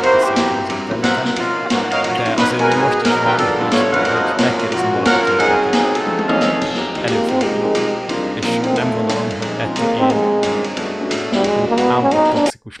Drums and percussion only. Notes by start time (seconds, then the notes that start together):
0.03 kick, ride
0.36 kick, snare, hi-hat pedal, ride
0.70 kick, ride
0.91 kick
1.03 kick, snare, hi-hat pedal, ride
1.25 snare
1.36 kick, ride
1.70 kick, snare, hi-hat pedal, ride
1.91 ride
2.04 kick, ride
2.26 ride
2.38 kick, snare, hi-hat pedal, ride
2.59 ride
2.71 kick, ride
3.05 kick, snare, hi-hat pedal, ride
3.26 kick
3.38 kick, ride
3.71 kick, snare, hi-hat pedal, ride
3.93 kick, ride
4.05 kick, ride
4.38 kick, snare, hi-hat pedal, ride
4.59 ride
4.72 kick, ride
5.05 kick, snare, hi-hat pedal, ride
5.27 ride
5.40 kick, ride
5.73 kick, snare, hi-hat pedal, ride
5.95 ride
6.07 high tom
6.18 high tom
6.29 mid tom
6.40 snare, hi-hat pedal
6.62 kick, crash
6.74 kick, snare
6.95 kick, ride
7.08 kick, hi-hat pedal, ride
7.28 ride
7.41 kick, ride
7.75 kick, hi-hat pedal, ride
8.09 kick, ride
8.42 kick, hi-hat pedal, ride
8.64 ride
8.76 kick, ride
9.09 kick, hi-hat pedal, ride
9.30 ride
9.42 kick, ride
9.76 kick, hi-hat pedal, ride
10.10 kick, ride
10.43 kick, hi-hat pedal, ride
10.64 ride
10.77 kick, ride
11.11 kick, hi-hat pedal, ride
11.32 snare
11.44 kick, ride
11.77 kick, hi-hat pedal, ride
12.11 kick, ride
12.23 snare
12.34 snare
12.45 kick, hi-hat pedal, ride